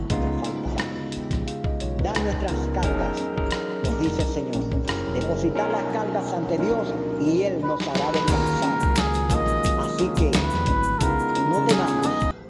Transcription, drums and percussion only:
0.10 kick medium
0.10 closed hi-hat medium
0.44 closed hi-hat medium
0.78 cross-stick medium
0.78 closed hi-hat medium
1.12 closed hi-hat medium
1.31 kick medium
1.31 cross-stick soft
1.31 closed hi-hat soft
1.48 closed hi-hat medium
1.64 kick medium
1.80 closed hi-hat medium
1.99 kick medium
2.15 cross-stick medium
2.15 closed hi-hat medium
2.32 kick medium
2.48 closed hi-hat medium
2.83 kick medium
2.83 closed hi-hat medium
3.17 closed hi-hat medium
3.38 kick medium
3.51 cross-stick medium
3.51 closed hi-hat medium
3.84 kick medium
3.84 closed hi-hat medium
4.04 cross-stick soft
4.04 closed hi-hat soft
4.19 kick medium
4.19 closed hi-hat medium
4.53 closed hi-hat medium
4.72 kick medium
4.88 cross-stick loud
4.88 closed hi-hat medium
5.21 closed hi-hat soft
7.80 snare medium
7.95 snare medium
8.14 snare medium
8.28 kick loud
8.28 closed hi-hat medium
8.28 crash medium
8.28 shaker medium
8.46 shaker soft
8.62 closed hi-hat medium
8.80 kick medium
8.80 shaker soft
8.96 finger snap medium
8.96 snare loud
8.96 closed hi-hat medium
8.96 shaker medium
9.14 closed hi-hat soft
9.14 shaker soft
9.30 kick medium
9.30 closed hi-hat medium
9.30 shaker medium
9.48 shaker soft
9.64 kick loud
9.64 closed hi-hat medium
9.64 shaker medium
9.83 shaker medium
9.99 closed hi-hat medium
10.15 kick loud
10.15 closed hi-hat soft
10.15 shaker soft
10.33 finger snap medium
10.33 snare loud
10.33 closed hi-hat medium
10.33 shaker medium
10.50 snare soft
10.50 shaker soft
10.66 kick medium
10.66 closed hi-hat medium
10.83 shaker soft
11.01 kick loud
11.01 closed hi-hat medium
11.01 shaker medium
11.19 shaker soft
11.35 closed hi-hat medium
11.53 shaker soft
11.69 finger snap medium
11.69 snare loud
11.69 closed hi-hat medium
11.69 shaker medium
11.87 closed hi-hat soft
11.87 shaker soft
12.03 closed hi-hat medium
12.03 shaker medium
12.20 kick medium
12.20 shaker soft

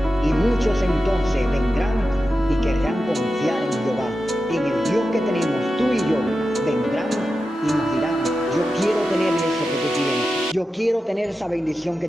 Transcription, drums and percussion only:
3.15 shaker medium
3.72 shaker medium
4.29 shaker medium
4.85 shaker medium
5.42 shaker medium
5.98 shaker medium
6.55 shaker medium
7.12 shaker medium
7.68 shaker medium
8.25 shaker medium
8.82 shaker medium
9.38 shaker medium
9.95 shaker medium

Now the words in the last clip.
Y muchos entonces vendrán y querrán confiar en Jehová, en el Dios que tenemos, tú y yo, vendrán y nos dirán, yo quiero tener eso que tú tienes, yo quiero tener esa bendición que